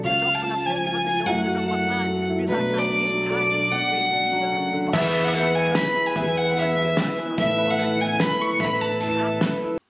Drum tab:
CC |------|------|------|------|
HH |------|------|------|------|
SD |------|------|------|------|
BD |------|------|------|------|

CC |x-----|------|------|------|
HH |--x-x-|x-x-x-|x-x-x-|x-x-x-|
SD |----o-|----o-|----o-|----o-|
BD |o-----|o-----|o-----|o-----|